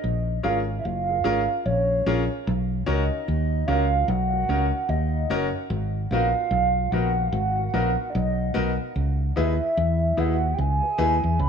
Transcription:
0.00 0.38 A#1 medium
0.00 0.39 D#5 loud
0.43 0.79 G#1 medium
0.43 0.59 C#4 medium
0.43 0.59 F4 medium
0.43 0.59 G#4 medium
0.43 0.59 A#4 loud
0.43 0.58 F5 loud
0.79 0.86 E5 medium
0.84 1.19 F#1 medium
0.84 1.67 F5 loud
1.09 1.15 G#4 soft
1.09 1.15 A#4 soft
1.24 1.46 G#1 medium
1.24 1.40 C#4 medium
1.24 1.40 F4 medium
1.24 1.40 G#4 medium
1.24 1.40 A#4 loud
1.66 2.00 A#1 medium
1.66 2.30 C#5 medium
2.06 2.27 A#1 medium
2.06 2.21 C#4 loud
2.06 2.22 F4 loud
2.06 2.22 G#4 medium
2.06 2.22 A#4 medium
2.47 2.82 B1 loud
2.86 3.08 C#2 medium
2.86 3.02 C#4 loud
2.86 3.02 D#4 medium
2.86 3.02 F#4 medium
2.86 3.02 A#4 loud
2.86 3.69 D#5 loud
3.28 3.63 D#2 medium
3.67 4.03 C#2 loud
3.67 3.83 C#4 medium
3.67 3.83 D#4 medium
3.67 3.84 F#4 medium
3.67 3.84 A#4 medium
3.67 4.10 F5 loud
4.08 4.43 B1 loud
4.08 4.91 F#5 loud
4.33 4.39 F#4 soft
4.33 4.39 A#4 soft
4.49 4.70 C#2 medium
4.49 4.65 C#4 medium
4.49 4.65 D#4 medium
4.49 4.65 F#4 medium
4.49 4.65 A#4 medium
4.89 5.24 D#2 medium
4.89 5.54 D#5 loud
5.30 5.51 F#1 medium
5.30 5.46 C#4 loud
5.30 5.46 D#4 medium
5.30 5.46 F#4 medium
5.30 5.46 A#4 loud
5.70 6.05 G#1 loud
6.11 6.32 A#1 loud
6.11 6.27 B3 medium
6.11 6.27 D#4 medium
6.11 6.27 F#4 medium
6.11 6.28 A#4 medium
6.11 6.92 F5 loud
6.51 6.86 B1 medium
6.91 7.27 A#1 medium
6.91 7.08 B3 medium
6.91 7.08 D#4 medium
6.91 7.08 F#4 medium
6.91 7.09 A#4 medium
6.91 7.26 F#5 loud
7.31 7.68 G#1 loud
7.31 8.11 F#5 loud
7.59 7.64 F#4 soft
7.59 7.64 A#4 soft
7.74 7.95 A#1 medium
7.74 7.89 B3 medium
7.74 7.89 D#4 medium
7.74 7.89 F#4 medium
7.74 7.89 A#4 loud
8.10 8.14 D5 medium
8.10 8.78 D#5 medium
8.15 8.50 B1 loud
8.54 8.77 B1 medium
8.54 8.70 B3 loud
8.54 8.70 D#4 medium
8.54 8.70 F#4 medium
8.54 8.70 A#4 loud
8.96 9.31 C#2 medium
9.36 9.58 D#2 medium
9.36 9.51 D#4 medium
9.36 9.52 E4 medium
9.36 9.52 G#4 medium
9.36 9.52 B4 loud
9.36 10.21 E5 loud
9.77 10.12 E2 medium
10.17 10.52 D#2 medium
10.17 10.33 D#4 medium
10.17 10.33 E4 medium
10.17 10.33 G#4 medium
10.17 10.33 B4 medium
10.17 10.56 F#5 medium
10.54 10.61 G5 medium
10.58 10.79 C#2 loud
10.58 11.40 G#5 loud
10.82 10.88 G#4 soft
10.82 10.89 B4 soft
10.98 11.20 D#2 loud
10.98 11.14 D#4 medium
10.98 11.14 E4 medium
10.98 11.14 G#4 medium
10.98 11.14 B4 loud
11.24 11.37 E2 medium
11.39 11.49 C#2 medium
11.39 11.49 B5 loud

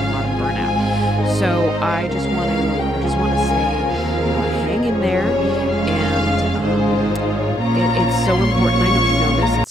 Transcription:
0.00 2.10 G#1 medium
0.00 2.11 G#2 soft
0.00 0.24 F3 soft
0.00 0.25 C#4 soft
0.00 0.24 F4 soft
0.00 0.23 G#4 soft
0.00 0.26 F5 medium
0.25 0.72 F3 medium
0.25 1.18 C4 soft
0.25 1.17 F4 soft
0.25 1.17 G#4 soft
0.25 1.19 G#5 medium
0.73 2.10 G#3 soft
1.17 2.09 C4 medium
1.17 2.10 D#4 medium
1.17 2.10 C5 soft
1.17 1.89 D#5 medium
1.89 2.09 F5 medium
2.10 3.91 C#2 soft
2.10 3.91 C#2 medium
2.10 3.01 G#3 medium
2.10 3.95 C#4 medium
2.10 3.03 C#4 soft
2.10 3.01 A#4 soft
2.10 2.78 F5 medium
2.80 3.03 G5 medium
3.01 4.85 F3 medium
3.01 3.94 F4 soft
3.01 3.48 G#4 medium
3.01 3.95 G#5 medium
3.50 3.94 A#4 medium
3.94 4.85 D#2 medium
3.94 4.86 D#2 medium
3.94 4.87 C4 medium
3.94 4.85 G#4 medium
3.94 4.84 A#4 medium
3.94 4.64 F5 medium
4.64 4.86 D#5 medium
4.85 6.59 F1 medium
4.85 6.59 F2 medium
4.85 5.30 F3 medium
4.85 6.63 C#4 medium
4.85 5.74 G#4 medium
4.85 5.75 C#5 medium
5.31 5.74 G3 medium
5.74 6.18 G#3 medium
5.74 6.61 F4 medium
5.74 7.56 G#4 medium
5.74 6.63 F5 medium
6.20 7.58 G#3 medium
6.62 7.59 G#1 medium
6.62 7.59 G#2 medium
6.62 7.60 D#4 medium
6.62 8.47 F4 medium
6.62 7.34 C5 medium
7.37 7.60 C#5 medium
7.59 9.64 A#1 medium
7.59 9.64 A#2 medium
7.59 8.49 F3 medium
7.59 8.48 C#4 medium
7.59 9.64 C#5 medium
7.59 8.26 A#5 medium
8.28 8.50 C6 medium
8.50 8.95 F3 medium
8.50 9.39 C#4 medium
8.50 9.64 F4 medium
8.50 9.39 C#6 loud
8.96 9.64 G#3 medium
9.40 9.64 F4 medium
9.40 9.64 A#5 medium

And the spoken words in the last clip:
lot of burnout. So I just want to, I just want to say, uh, hang in there and um, it, it's so important. I know you know this. It's